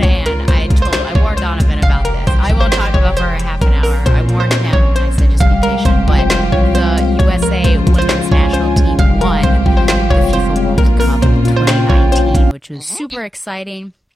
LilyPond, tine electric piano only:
\new Staff \with { instrumentName = "Tine electric piano" } { \time 4/4 \key f \minor \tempo 4 = 134 r1 | r1 | r1 | g8 aes8 c'8 f'4 f'8 c'8 aes8 |
f8 aes8 des'8 f'4 f'8 des'8 aes8 | g8 aes8 c'8 f'4 f'8 c'8 aes8 | bes8 c'8 des'8 f'4 f'8 des'8 c'8 | }